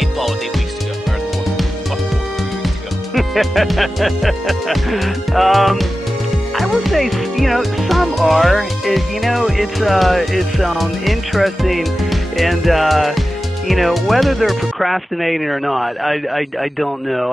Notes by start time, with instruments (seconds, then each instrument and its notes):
Already playing: grand piano G#2 C4 D#4 G#4 C5, string machine C5 D#5 G#5 D#6
0.01 analog synth bass G#1, alto saxophone A#4, kick, closed hi-hat
0.15 closed hi-hat
0.28 analog synth bass G#2, closed hi-hat
0.41 closed hi-hat
0.54 analog synth bass G#1, alto saxophone G#4, kick, snare, closed hi-hat
0.67 closed hi-hat
0.80 analog synth bass G#2, closed hi-hat
0.94 closed hi-hat
1.07 analog synth bass G1, grand piano G2 A#3 D#4 G4 A#4, alto saxophone A#4, string machine A#4 G5 D#6, kick, closed hi-hat
1.20 closed hi-hat
1.33 analog synth bass G2, closed hi-hat
1.46 grand piano G2 A#3 D#4 G4 A#4, analog synth bass G2, closed hi-hat, high conga
1.59 analog synth bass G1, kick, snare, closed hi-hat
1.73 closed hi-hat
1.86 analog synth bass G2, alto saxophone G4, closed hi-hat
1.99 analog synth bass G2, closed hi-hat
2.12 analog synth bass G1, kick, closed hi-hat
2.25 closed hi-hat
2.38 analog synth bass G2, closed hi-hat, high conga
2.52 closed hi-hat, high conga
2.65 analog synth bass G1, kick, snare, closed hi-hat
2.78 closed hi-hat
2.91 analog synth bass G2, closed hi-hat, high conga
3.04 closed hi-hat
3.17 analog synth bass F1, grand piano G#3 C4 F4 G#4, string machine G#4 C5 F5 C6, alto saxophone C5, kick, closed hi-hat
3.31 closed hi-hat
3.44 analog synth bass F2, closed hi-hat
3.57 analog synth bass F2, grand piano G#3 C4 F4 G#4, alto saxophone G#4, closed hi-hat, high conga
3.70 analog synth bass F1, kick, snare, closed hi-hat
3.83 closed hi-hat
3.96 analog synth bass F2, alto saxophone G#4, closed hi-hat
4.09 analog synth bass F2, closed hi-hat
4.23 analog synth bass F1, alto saxophone A#4, kick, closed hi-hat
4.36 closed hi-hat
4.49 analog synth bass F2, closed hi-hat
4.62 closed hi-hat
4.75 analog synth bass F1, alto saxophone G#4, kick, snare, closed hi-hat
4.89 closed hi-hat
5.02 analog synth bass F2, closed hi-hat
5.15 closed hi-hat
5.28 analog synth bass A#1, grand piano A#2 A#3 C#4 F4 A#4, alto saxophone A#4, string machine A#4 C#5 C#6, kick, closed hi-hat
5.41 closed hi-hat
5.54 analog synth bass A#2, closed hi-hat
5.67 analog synth bass A#2, grand piano A#2 A#3 C#4 F4 A#4, closed hi-hat, high conga
5.80 analog synth bass A#1, kick, snare, closed hi-hat
5.94 closed hi-hat
6.07 analog synth bass A#2, alto saxophone G#4, closed hi-hat
6.20 analog synth bass A#2, closed hi-hat
6.33 analog synth bass A#1, kick, closed hi-hat
6.46 closed hi-hat
6.59 analog synth bass A#2, closed hi-hat, high conga
6.73 closed hi-hat, high conga
6.85 analog synth bass A#1, alto saxophone G4, kick, snare, closed hi-hat
6.99 closed hi-hat
7.12 analog synth bass A#2, grand piano A#3 C#4 F4 A#4, closed hi-hat, high conga
7.25 closed hi-hat
7.38 analog synth bass G#1, grand piano G#2 C4 D#4 G#4 C5, alto saxophone G#4, string machine C5 D#5 G#5 D#6, kick, closed hi-hat
7.51 closed hi-hat
7.65 analog synth bass G#2, closed hi-hat
7.77 analog synth bass G#2, grand piano G#2 C4 D#4 G#4 C5, alto saxophone A#4, closed hi-hat, high conga
7.91 analog synth bass G#1, kick, snare, closed hi-hat
8.04 closed hi-hat
8.17 analog synth bass G#2, alto saxophone C5, closed hi-hat
8.31 analog synth bass G#2, closed hi-hat
8.44 analog synth bass G#1, kick, closed hi-hat
8.57 closed hi-hat
8.70 analog synth bass G#2, closed hi-hat
8.83 alto saxophone C5, closed hi-hat
8.96 analog synth bass G#1, kick, snare, closed hi-hat
9.10 closed hi-hat
9.22 analog synth bass G#2, alto saxophone G4, closed hi-hat
9.36 closed hi-hat
9.49 analog synth bass G1, grand piano G2 A#3 D#4 G4 A#4, string machine A#4 G5 D#6, kick, closed hi-hat
9.62 closed hi-hat
9.75 analog synth bass G2, closed hi-hat
9.88 grand piano G2 A#3 D#4 G4 A#4, analog synth bass G2, closed hi-hat, high conga
10.02 analog synth bass G1, kick, snare, closed hi-hat
10.15 closed hi-hat
10.28 analog synth bass G2, closed hi-hat
10.41 analog synth bass G2, closed hi-hat
10.54 analog synth bass G1, kick, closed hi-hat
10.67 closed hi-hat
10.80 analog synth bass G2, closed hi-hat, high conga
10.94 closed hi-hat, high conga
11.07 analog synth bass G1, kick, snare, closed hi-hat
11.20 closed hi-hat
11.33 analog synth bass G2, closed hi-hat, high conga
11.46 closed hi-hat
11.59 analog synth bass F1, grand piano G#3 C4 F4 G#4, string machine G#4 C5 F5 C6, alto saxophone C5, kick, closed hi-hat
11.73 closed hi-hat
11.86 analog synth bass F2, closed hi-hat
11.99 analog synth bass F2, grand piano G#3 C4 F4 G#4, alto saxophone G#4, closed hi-hat, high conga
12.12 analog synth bass F1, kick, snare, closed hi-hat
12.25 closed hi-hat
12.38 analog synth bass F2, alto saxophone G#4, closed hi-hat
12.52 analog synth bass F2, closed hi-hat
12.65 analog synth bass F1, alto saxophone A#4, kick, closed hi-hat
12.78 closed hi-hat
12.91 analog synth bass F2, closed hi-hat
13.04 closed hi-hat
13.17 analog synth bass F1, alto saxophone G#4, kick, snare, closed hi-hat
13.30 closed hi-hat
13.43 analog synth bass F2, closed hi-hat
13.57 closed hi-hat
13.70 analog synth bass A#1, grand piano A#2 A#3 C#4 F4 A#4, string machine A#4 C#5 C#6, alto saxophone A#4, kick, closed hi-hat
13.83 closed hi-hat
13.96 analog synth bass A#2, closed hi-hat
14.09 analog synth bass A#2, grand piano A#2 A#3 C#4 F4 A#4, closed hi-hat, high conga
14.23 analog synth bass A#1, kick, snare, closed hi-hat
14.36 closed hi-hat
14.49 analog synth bass A#2, alto saxophone A#4, closed hi-hat
14.62 analog synth bass A#2, closed hi-hat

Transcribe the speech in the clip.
eight ball with eight weeks to go, or four, four, four, four three weeks to go. um I will say, you know, some are. It, you know, it's uh, it's um interesting, and uh, you know, whether they're procrastinating or not, I I, I don't know.